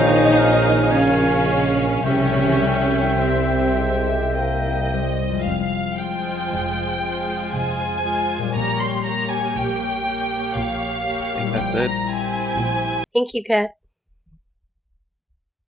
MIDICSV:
0, 0, Header, 1, 13, 480
1, 0, Start_track
1, 0, Key_signature, -4, "minor"
1, 0, Tempo, 1065719
1, 413, Tempo, 1119403
1, 893, Time_signature, 3, 2, 24, 8
1, 893, Tempo, 1162791
1, 1853, Tempo, 1107011
1, 2333, Tempo, 1023891
1, 4253, Tempo, 998336
1, 5924, End_track
2, 0, Start_track
2, 0, Title_t, "Flute section"
2, 0, Program_c, 0, 73
2, 0, Note_on_c, 0, 80, 62
2, 897, Note_off_c, 0, 80, 0
2, 900, Note_on_c, 0, 79, 53
2, 2174, Note_off_c, 0, 79, 0
2, 5924, End_track
3, 0, Start_track
3, 0, Title_t, "Oboe"
3, 0, Program_c, 1, 68
3, 0, Note_on_c, 1, 79, 59
3, 173, Note_on_c, 1, 77, 52
3, 180, Note_off_c, 1, 79, 0
3, 410, Note_on_c, 1, 80, 48
3, 417, Note_off_c, 1, 77, 0
3, 758, Note_off_c, 1, 80, 0
3, 891, Note_on_c, 1, 79, 50
3, 2170, Note_off_c, 1, 79, 0
3, 5924, End_track
4, 0, Start_track
4, 0, Title_t, "Violin section"
4, 0, Program_c, 2, 48
4, 0, Note_on_c, 2, 77, 72
4, 406, Note_off_c, 2, 77, 0
4, 411, Note_on_c, 2, 77, 52
4, 883, Note_off_c, 2, 77, 0
4, 889, Note_on_c, 2, 76, 54
4, 1356, Note_off_c, 2, 76, 0
4, 1361, Note_on_c, 2, 76, 55
4, 1842, Note_off_c, 2, 76, 0
4, 1851, Note_on_c, 2, 75, 62
4, 2315, Note_off_c, 2, 75, 0
4, 2328, Note_on_c, 2, 77, 59
4, 2575, Note_off_c, 2, 77, 0
4, 2578, Note_on_c, 2, 79, 64
4, 3302, Note_off_c, 2, 79, 0
4, 3306, Note_on_c, 2, 80, 67
4, 3781, Note_off_c, 2, 80, 0
4, 3781, Note_on_c, 2, 82, 71
4, 3896, Note_off_c, 2, 82, 0
4, 3896, Note_on_c, 2, 84, 63
4, 4014, Note_on_c, 2, 82, 66
4, 4016, Note_off_c, 2, 84, 0
4, 4132, Note_off_c, 2, 82, 0
4, 4132, Note_on_c, 2, 80, 61
4, 4253, Note_off_c, 2, 80, 0
4, 4254, Note_on_c, 2, 79, 69
4, 4738, Note_off_c, 2, 79, 0
4, 4740, Note_on_c, 2, 77, 72
4, 5214, Note_off_c, 2, 77, 0
4, 5218, Note_on_c, 2, 79, 64
4, 5336, Note_off_c, 2, 79, 0
4, 5338, Note_on_c, 2, 82, 69
4, 5457, Note_off_c, 2, 82, 0
4, 5461, Note_on_c, 2, 80, 70
4, 5924, Note_off_c, 2, 80, 0
4, 5924, End_track
5, 0, Start_track
5, 0, Title_t, "Clarinet"
5, 0, Program_c, 3, 71
5, 0, Note_on_c, 3, 73, 71
5, 417, Note_on_c, 3, 77, 53
5, 423, Note_off_c, 3, 73, 0
5, 895, Note_off_c, 3, 77, 0
5, 898, Note_on_c, 3, 76, 51
5, 2174, Note_off_c, 3, 76, 0
5, 5924, End_track
6, 0, Start_track
6, 0, Title_t, "Violin section"
6, 0, Program_c, 4, 48
6, 0, Note_on_c, 4, 75, 70
6, 409, Note_on_c, 4, 73, 64
6, 413, Note_off_c, 4, 75, 0
6, 884, Note_off_c, 4, 73, 0
6, 889, Note_on_c, 4, 73, 61
6, 1352, Note_off_c, 4, 73, 0
6, 1362, Note_on_c, 4, 72, 50
6, 1853, Note_off_c, 4, 72, 0
6, 2574, Note_on_c, 4, 68, 44
6, 2575, Note_on_c, 4, 72, 44
6, 3050, Note_off_c, 4, 68, 0
6, 3051, Note_off_c, 4, 72, 0
6, 3059, Note_on_c, 4, 68, 45
6, 3061, Note_on_c, 4, 72, 44
6, 3530, Note_off_c, 4, 68, 0
6, 3531, Note_off_c, 4, 72, 0
6, 3544, Note_on_c, 4, 68, 42
6, 3544, Note_on_c, 4, 72, 43
6, 3770, Note_on_c, 4, 67, 41
6, 3772, Note_on_c, 4, 73, 43
6, 3776, Note_off_c, 4, 68, 0
6, 3776, Note_off_c, 4, 72, 0
6, 4004, Note_off_c, 4, 73, 0
6, 4006, Note_off_c, 4, 67, 0
6, 4010, Note_on_c, 4, 73, 46
6, 4011, Note_on_c, 4, 67, 46
6, 4482, Note_off_c, 4, 73, 0
6, 4485, Note_off_c, 4, 67, 0
6, 4488, Note_on_c, 4, 73, 47
6, 4490, Note_on_c, 4, 67, 43
6, 4961, Note_off_c, 4, 73, 0
6, 4962, Note_off_c, 4, 67, 0
6, 4969, Note_on_c, 4, 73, 46
6, 4970, Note_on_c, 4, 67, 43
6, 5206, Note_off_c, 4, 67, 0
6, 5206, Note_off_c, 4, 73, 0
6, 5446, Note_on_c, 4, 72, 50
6, 5449, Note_on_c, 4, 67, 51
6, 5922, Note_off_c, 4, 72, 0
6, 5923, Note_off_c, 4, 67, 0
6, 5924, End_track
7, 0, Start_track
7, 0, Title_t, "Harp"
7, 0, Program_c, 5, 46
7, 0, Note_on_c, 5, 46, 63
7, 0, Note_on_c, 5, 53, 45
7, 0, Note_on_c, 5, 58, 47
7, 0, Note_on_c, 5, 65, 47
7, 0, Note_on_c, 5, 73, 46
7, 49, Note_on_c, 5, 70, 45
7, 170, Note_on_c, 5, 77, 48
7, 283, Note_off_c, 5, 70, 0
7, 289, Note_on_c, 5, 70, 47
7, 407, Note_off_c, 5, 73, 0
7, 413, Note_on_c, 5, 73, 45
7, 523, Note_off_c, 5, 65, 0
7, 528, Note_on_c, 5, 65, 45
7, 643, Note_off_c, 5, 58, 0
7, 648, Note_on_c, 5, 58, 39
7, 764, Note_off_c, 5, 53, 0
7, 770, Note_on_c, 5, 53, 38
7, 889, Note_on_c, 5, 48, 54
7, 910, Note_off_c, 5, 46, 0
7, 910, Note_off_c, 5, 65, 0
7, 911, Note_off_c, 5, 53, 0
7, 911, Note_off_c, 5, 58, 0
7, 911, Note_off_c, 5, 70, 0
7, 911, Note_off_c, 5, 77, 0
7, 912, Note_off_c, 5, 73, 0
7, 1009, Note_on_c, 5, 60, 36
7, 1128, Note_on_c, 5, 55, 37
7, 1243, Note_on_c, 5, 64, 41
7, 1363, Note_on_c, 5, 72, 41
7, 1483, Note_on_c, 5, 67, 40
7, 1609, Note_on_c, 5, 76, 43
7, 1726, Note_off_c, 5, 67, 0
7, 1731, Note_on_c, 5, 67, 38
7, 1851, Note_off_c, 5, 72, 0
7, 1857, Note_on_c, 5, 72, 44
7, 1974, Note_off_c, 5, 64, 0
7, 1980, Note_on_c, 5, 64, 39
7, 2094, Note_off_c, 5, 55, 0
7, 2099, Note_on_c, 5, 55, 39
7, 2216, Note_off_c, 5, 60, 0
7, 2221, Note_on_c, 5, 60, 32
7, 2258, Note_on_c, 5, 41, 44
7, 2277, Note_on_c, 5, 56, 38
7, 2297, Note_on_c, 5, 65, 36
7, 2310, Note_off_c, 5, 72, 0
7, 2315, Note_on_c, 5, 72, 35
7, 2351, Note_off_c, 5, 48, 0
7, 2352, Note_off_c, 5, 67, 0
7, 2353, Note_off_c, 5, 55, 0
7, 2353, Note_off_c, 5, 76, 0
7, 2354, Note_off_c, 5, 64, 0
7, 3696, Note_on_c, 5, 46, 44
7, 3717, Note_on_c, 5, 55, 36
7, 3738, Note_on_c, 5, 67, 36
7, 3757, Note_off_c, 5, 41, 0
7, 3759, Note_on_c, 5, 73, 37
7, 3768, Note_off_c, 5, 56, 0
7, 3778, Note_off_c, 5, 65, 0
7, 3788, Note_off_c, 5, 72, 0
7, 3799, Note_off_c, 5, 60, 0
7, 5119, Note_off_c, 5, 46, 0
7, 5125, Note_on_c, 5, 46, 45
7, 5141, Note_off_c, 5, 55, 0
7, 5147, Note_on_c, 5, 55, 40
7, 5166, Note_on_c, 5, 64, 39
7, 5189, Note_on_c, 5, 72, 41
7, 5222, Note_off_c, 5, 73, 0
7, 5600, Note_off_c, 5, 67, 0
7, 5924, Note_off_c, 5, 46, 0
7, 5924, Note_off_c, 5, 55, 0
7, 5924, Note_off_c, 5, 64, 0
7, 5924, Note_off_c, 5, 72, 0
7, 5924, End_track
8, 0, Start_track
8, 0, Title_t, "French horn section"
8, 0, Program_c, 6, 60
8, 0, Note_on_c, 6, 63, 65
8, 401, Note_off_c, 6, 63, 0
8, 403, Note_on_c, 6, 61, 68
8, 818, Note_off_c, 6, 61, 0
8, 891, Note_on_c, 6, 61, 64
8, 1353, Note_off_c, 6, 61, 0
8, 1367, Note_on_c, 6, 60, 46
8, 1855, Note_off_c, 6, 60, 0
8, 5924, End_track
9, 0, Start_track
9, 0, Title_t, "Viola section"
9, 0, Program_c, 7, 48
9, 0, Note_on_c, 7, 63, 87
9, 408, Note_on_c, 7, 61, 72
9, 411, Note_off_c, 7, 63, 0
9, 885, Note_off_c, 7, 61, 0
9, 890, Note_on_c, 7, 61, 77
9, 1352, Note_off_c, 7, 61, 0
9, 1359, Note_on_c, 7, 60, 56
9, 1851, Note_off_c, 7, 60, 0
9, 2574, Note_on_c, 7, 65, 44
9, 2577, Note_on_c, 7, 56, 44
9, 3050, Note_off_c, 7, 65, 0
9, 3052, Note_off_c, 7, 56, 0
9, 3059, Note_on_c, 7, 56, 47
9, 3061, Note_on_c, 7, 65, 44
9, 3530, Note_off_c, 7, 56, 0
9, 3531, Note_off_c, 7, 65, 0
9, 3538, Note_on_c, 7, 56, 43
9, 3538, Note_on_c, 7, 65, 43
9, 3773, Note_off_c, 7, 56, 0
9, 3773, Note_off_c, 7, 65, 0
9, 3777, Note_on_c, 7, 67, 41
9, 3779, Note_on_c, 7, 58, 40
9, 4009, Note_off_c, 7, 67, 0
9, 4010, Note_off_c, 7, 58, 0
9, 4015, Note_on_c, 7, 67, 44
9, 4016, Note_on_c, 7, 58, 46
9, 4487, Note_off_c, 7, 67, 0
9, 4488, Note_off_c, 7, 58, 0
9, 4495, Note_on_c, 7, 58, 45
9, 4496, Note_on_c, 7, 67, 45
9, 4965, Note_off_c, 7, 58, 0
9, 4965, Note_off_c, 7, 67, 0
9, 4973, Note_on_c, 7, 67, 41
9, 4974, Note_on_c, 7, 58, 45
9, 5208, Note_off_c, 7, 58, 0
9, 5208, Note_off_c, 7, 67, 0
9, 5446, Note_on_c, 7, 64, 49
9, 5448, Note_on_c, 7, 60, 49
9, 5922, Note_off_c, 7, 64, 0
9, 5923, Note_off_c, 7, 60, 0
9, 5924, End_track
10, 0, Start_track
10, 0, Title_t, "Bassoon"
10, 0, Program_c, 8, 70
10, 0, Note_on_c, 8, 60, 65
10, 415, Note_on_c, 8, 58, 56
10, 422, Note_off_c, 8, 60, 0
10, 647, Note_on_c, 8, 56, 53
10, 654, Note_off_c, 8, 58, 0
10, 806, Note_off_c, 8, 56, 0
10, 893, Note_on_c, 8, 55, 53
10, 1299, Note_off_c, 8, 55, 0
10, 1366, Note_on_c, 8, 55, 57
10, 1612, Note_on_c, 8, 56, 58
10, 1618, Note_off_c, 8, 55, 0
10, 1855, Note_on_c, 8, 58, 59
10, 1861, Note_off_c, 8, 56, 0
10, 2102, Note_on_c, 8, 60, 52
10, 2108, Note_off_c, 8, 58, 0
10, 2335, Note_off_c, 8, 60, 0
10, 5924, End_track
11, 0, Start_track
11, 0, Title_t, "Cello section"
11, 0, Program_c, 10, 48
11, 0, Note_on_c, 10, 51, 69
11, 413, Note_off_c, 10, 51, 0
11, 413, Note_on_c, 10, 49, 59
11, 883, Note_off_c, 10, 49, 0
11, 893, Note_on_c, 10, 49, 63
11, 1354, Note_off_c, 10, 49, 0
11, 1364, Note_on_c, 10, 48, 50
11, 1854, Note_off_c, 10, 48, 0
11, 2332, Note_on_c, 10, 41, 54
11, 2752, Note_off_c, 10, 41, 0
11, 2818, Note_on_c, 10, 41, 59
11, 3234, Note_off_c, 10, 41, 0
11, 3301, Note_on_c, 10, 41, 53
11, 3712, Note_off_c, 10, 41, 0
11, 3781, Note_on_c, 10, 46, 62
11, 4189, Note_off_c, 10, 46, 0
11, 4253, Note_on_c, 10, 46, 54
11, 4670, Note_off_c, 10, 46, 0
11, 4738, Note_on_c, 10, 46, 58
11, 5146, Note_off_c, 10, 46, 0
11, 5215, Note_on_c, 10, 46, 57
11, 5630, Note_off_c, 10, 46, 0
11, 5700, Note_on_c, 10, 46, 64
11, 5924, Note_off_c, 10, 46, 0
11, 5924, End_track
12, 0, Start_track
12, 0, Title_t, "Tuba"
12, 0, Program_c, 11, 58
12, 0, Note_on_c, 11, 34, 67
12, 877, Note_off_c, 11, 34, 0
12, 897, Note_on_c, 11, 36, 54
12, 2228, Note_off_c, 11, 36, 0
12, 5924, End_track
13, 0, Start_track
13, 0, Title_t, "Double bass section"
13, 0, Program_c, 12, 48
13, 0, Note_on_c, 12, 34, 68
13, 875, Note_off_c, 12, 34, 0
13, 895, Note_on_c, 12, 36, 53
13, 2227, Note_off_c, 12, 36, 0
13, 2335, Note_on_c, 12, 29, 55
13, 2754, Note_off_c, 12, 29, 0
13, 2826, Note_on_c, 12, 29, 52
13, 3238, Note_off_c, 12, 29, 0
13, 3306, Note_on_c, 12, 29, 52
13, 3715, Note_off_c, 12, 29, 0
13, 3782, Note_on_c, 12, 34, 53
13, 4190, Note_off_c, 12, 34, 0
13, 4258, Note_on_c, 12, 34, 51
13, 4673, Note_off_c, 12, 34, 0
13, 4738, Note_on_c, 12, 34, 59
13, 5146, Note_off_c, 12, 34, 0
13, 5215, Note_on_c, 12, 34, 59
13, 5630, Note_off_c, 12, 34, 0
13, 5691, Note_on_c, 12, 34, 60
13, 5924, Note_off_c, 12, 34, 0
13, 5924, End_track
0, 0, End_of_file